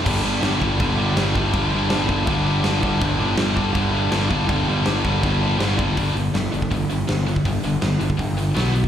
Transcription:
<<
  \new Staff \with { instrumentName = "Distorted electric guitar" } { \clef bass \time 4/4 \key g \major \tempo 4 = 162 <g, d g>8 <g, d g>8 <g, d g>8 <g, d g>8 <g, d g>8 <g, d g>8 <g, d g>8 <g, d g>8 | <g, d g>8 <g, d g>8 <g, d g>8 <g, d g>8 <g, d g>8 <g, d g>8 <g, d g>8 <g, d g>8 | <g, d g>8 <g, d g>8 <g, d g>8 <g, d g>8 <g, d g>8 <g, d g>8 <g, d g>8 <g, d g>8 | <g, d g>8 <g, d g>8 <g, d g>8 <g, d g>8 <g, d g>8 <g, d g>8 <g, d g>8 <g, d g>8 |
<g, d g>8 <g, d>8 <g, d>8 <g, d>8 <g, d>8 <g, d>8 <g, d>8 <g, d>8 | <g, d>8 <g, d>8 <g, d>8 <g, d>8 <g, d>8 <g, d>8 <b, fis b>8 <b, fis>8 | }
  \new Staff \with { instrumentName = "Picked electric bass" } { \clef bass \time 4/4 \key g \major g,,8 g,,8 g,,8 g,,8 g,,4 g,,8 g,,8 | g,,8 g,,8 g,,8 g,,8 g,,4 g,,8 g,,8 | g,,8 g,,8 g,,8 g,,8 g,,4 g,,8 g,,8 | g,,8 g,,8 g,,8 g,,8 g,,4 g,,8 g,,8 |
g,,8 g,,8 g,,8 g,,8 g,,8 g,,8 g,,4 | g,,8 g,,8 g,,8 g,,8 g,,4 b,,4 | }
  \new DrumStaff \with { instrumentName = "Drums" } \drummode { \time 4/4 <cymc bd>4 <cymc sn>8 bd8 <cymc bd>4 <cymc sn>8 bd8 | <cymc bd>4 <cymc sn>8 bd8 <cymc bd>4 <cymc sn>8 bd8 | <cymc bd>4 <cymc sn>8 bd8 <cymc bd>4 <cymc sn>8 bd8 | <cymc bd>4 <cymc sn>8 bd8 <cymc bd>4 <cymc sn>8 bd8 |
<hho bd>8 hho8 <hho sn>8 hho16 bd16 <hho bd>8 hho8 <hho sn>8 hho16 bd16 | <hho bd>8 hho8 <hho sn>8 hho16 bd16 <hho bd>8 hho8 <hho sn>8 hho16 bd16 | }
>>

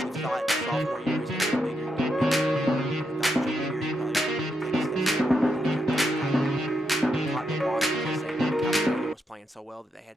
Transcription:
<<
  \new Staff \with { instrumentName = "Soft synth lead" } { \time 4/4 \key ees \minor \tempo 4 = 131 r8 des''16 des''16 r8 des''16 des''16 r2 | r8 des''4. r2 | r1 | r1 |
r8 des''16 des''16 r4. bes'8. r8. | }
  \new Staff \with { instrumentName = "Analog synth pad" } { \time 4/4 \key ees \minor << { bes'1~ | bes'1 | aes'1~ | aes'1 |
bes'1 | } \\ { <ees ees' ges'>1~ | <ees ees' ges'>1~ | <ees ees' ges'>1~ | <ees ees' ges'>1~ |
<ees ees' ges'>1 | } >> }
  \new Staff \with { instrumentName = "Overdriven electric guitar" } { \clef bass \time 4/4 \key ees \minor r16 ees16 r8 ees'16 bes16 ees16 r8 ees16 r16 ges16 aes16 r8. | r16 ees16 r16 ees8. des8. ees16 r4 ees16 des16 | r16 ees16 r8 ees'16 bes16 ees16 r8 ees16 r16 ges16 aes16 r8. | r16 ees16 r16 ees8. des8. ees16 r4 ees16 des16 |
r16 ees16 r8 ees'16 bes16 ees16 r8 ees16 r16 ges16 aes16 r8. | }
  \new DrumStaff \with { instrumentName = "Drums" } \drummode { \time 4/4 cymr8 cymr8 <hc cymr>8 cymr16 cymr16 cymr16 sn16 cymr8 <hc cymr>16 sn16 cymr8 | hho16 sn16 cymr16 sn16 <hc cymr>8 cymr16 sn16 cymr8 cymr8 <hc cymr>16 sn16 cymr8 | cymr8 cymr8 <hc cymr>8 cymr16 cymr16 cymr16 sn16 cymr8 <hc cymr>16 sn16 <cymr sn>16 <cymr sn>16 | hho16 sn16 cymr16 sn16 <hc cymr>8 cymr16 sn16 cymr8 cymr8 <hc cymr>16 sn16 cymr8 |
cymr8 cymr8 <hc cymr>8 cymr16 cymr16 cymr16 sn16 cymr8 <hc cymr>16 sn16 cymr8 | }
>>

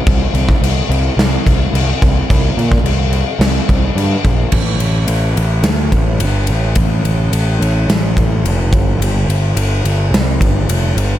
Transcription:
<<
  \new Staff \with { instrumentName = "Picked electric bass" } { \clef bass \time 4/4 \key c \mixolydian \tempo 4 = 107 c,8 c,8 c,8 c,8 c,8 c,8 c,8 c,8 | c,8 bes,8 c,4 c,8 c,8 g,8 bes,,8 | a,,8 a,,8 a,,8 a,,8 d,8 a,,8 g,,8 a,,8 | a,,8 a,,8 a,,8 a,,8 a,,8 a,,8 f,,8 g,,8 |
g,,8 g,,8 g,,8 g,,8 c,8 g,,8 f,,8 g,,8 | }
  \new DrumStaff \with { instrumentName = "Drums" } \drummode { \time 4/4 <cymc bd>8 cymc16 <bd sn>16 cymc8 cymc8 <cymc sn>8 <cymc bd>8 cymc8 <cymc bd>8 | <cymc bd>8 cymc16 <bd sn>16 cymc8 cymc8 <cymc sn>8 <cymc bd>8 cymc8 <cymc bd>8 | <cymc bd>8 cymr8 cymr8 cymr8 <cymr sn>8 <bd cymr>8 cymr8 cymr8 | <bd cymr>8 cymr8 cymr8 cymr8 <cymr sn>8 <bd cymr>8 cymr8 <bd cymr>8 |
cymr8 cymr8 cymr8 cymr8 <cymr sn>8 <bd cymr>8 cymr8 cymr8 | }
>>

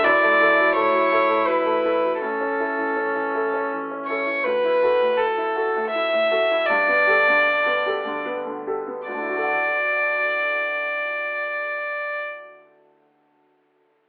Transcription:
<<
  \new Staff \with { instrumentName = "Violin" } { \time 3/4 \key d \major \tempo 4 = 79 d''4 cis''4 b'4 | a'2 r8 cis''8 | b'4 a'4 e''4 | d''2 r4 |
d''2.~ | d''2. | }
  \new Staff \with { instrumentName = "Upright piano" } { \time 3/4 \key d \major fis,16 a16 <e' a'>16 fis16 a16 fis16 <e' a'>16 a16 fis16 a16 <e' a'>16 fis16 | a,16 cis'16 <e' a'>16 e16 cis'16 e16 <e' a'>16 cis'16 e16 cis'16 <e' a'>16 e16 | d,16 e'16 <fis' a'>16 a,8 e'16 <fis' a'>16 a,16 e'16 a,16 <fis' a'>16 e'16 | g,16 b16 <g' a'>16 d8 b16 <g' a'>16 d16 b16 d16 <g' a'>16 b16 |
<d, d e' fis' a' fis''>2.~ | <d, d e' fis' a' fis''>2. | }
  \new Staff \with { instrumentName = "Viola" } { \time 3/4 \key d \major e'2. | cis'2~ cis'8 r8 | r2. | r2. |
r2. | r2. | }
>>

